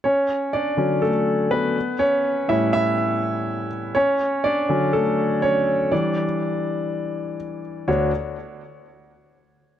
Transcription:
X:1
M:4/4
L:1/8
Q:1/4=123
K:D
V:1 name="Grand piano"
[Cc]2 [Dd]2 [A,A]2 [B,B]2 | [Cc]2 [Ee] [Ee]4 z | [Cc]2 [Dd]2 [A,A]2 [Cc]2 | d6 z2 |
[DFc] z6 z |]
V:2 name="Grand piano" clef=bass
z3 [D,F,C] z4 | z2 [A,,G,C]6 | z3 [D,F,C] z4 | [E,G,D] z6 z |
D,, z6 z |]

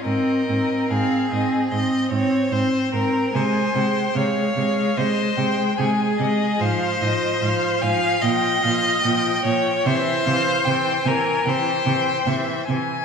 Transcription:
X:1
M:4/4
L:1/8
Q:1/4=74
K:Ab
V:1 name="Violin"
e2 f e c4 | a g f2 e g a e | [K:Cphr] f e f a g f g2 | =e f g a g2 e a |]
V:2 name="Violin"
B2 A2 e d c B | c2 d2 c2 A2 | [K:Cphr] c3 f e3 d | c3 B c3 z |]
V:3 name="Viola" clef=bass
C C C C C C C C | A, A, A, A, A, A, A, A, | [K:Cphr] F, F, F, F, F, F, F, F, | =E, E, E, E, E, E, E, E, |]
V:4 name="Cello" clef=bass
A,, A,, A,, A,, A,, A,, A,, A,, | C, C, C, C, C, C, C, C, | [K:Cphr] A,, A,, A,, A,, B,, B,, B,, B,, | C, C, C, C, C, C, C, C, |]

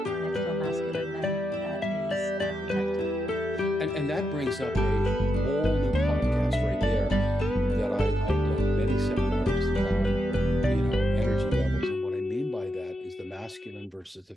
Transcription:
X:1
M:4/4
L:1/16
Q:1/4=102
K:Em
V:1 name="Electric slide guitar"
G2 B4 B2 d4 e2 d2 | d2 B4 A2 G6 G A | G2 B4 B2 d4 e2 d2 | d2 B4 A2 G6 G A |
G2 B2 B2 B2 d2 c4 B2 | F12- F2 z2 |]
V:2 name="Steel-string acoustic guitar"
[E,,G]2 G,2 E2 G2 G,2 E2 G,2 G2 | [E,,G]2 G,2 E2 G2 G,2 E2 G,2 G2 | [G,A]2 B,2 D2 A2 B,2 D2 B,2 A2 | [G,A]2 B,2 D2 A2 B,2 D2 B,2 A2 |
[E,,G]2 G,2 B,2 G2 G,4 G,2 G2 | z16 |]
V:3 name="Fretless electric bass" clef=bass
z16 | z16 | G,,,3 F,,,2 z G,,,2 D,,2 B,,,4 F,,,2 | G,,,3 F,,,2 z G,,,2 D,,2 G,,,4 F,,,2 |
E,,,3 F,,,2 z E,,,2 B,,,2 G,,,4 C,,2 | z16 |]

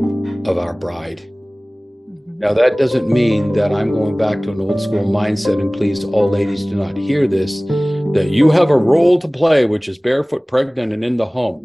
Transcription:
X:1
M:4/4
L:1/16
Q:1/4=78
K:G
V:1 name="Felt piano"
G12- G A B c | d c B G A4 d4 c4 | B8 A4 B4 |]
V:2 name="Felt piano" clef=bass
[G,,A,B,D]16 | D,,2 G,2 D2 G,2 A,,2 G,2 D2 G,2 | G,,2 G,2 D2 G,2 D,2 G,2 D2 G,2 |]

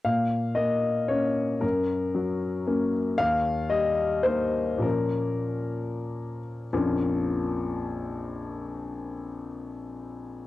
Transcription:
X:1
M:3/4
L:1/8
Q:1/4=100
K:Bbm
V:1 name="Grand piano"
f2 e2 d2 | B4- B z | f2 e2 c2 | B4- B z |
[B,,,F,,F,B,DF]6- | [B,,,F,,F,B,DF]6 |]
V:2 name="Grand piano"
B,,2 B,2 [B,D]2 | G,,2 G,2 [B,D]2 | E,,2 =G,2 [B,E]2 | [B,,F,B,D]6 |
z6 | z6 |]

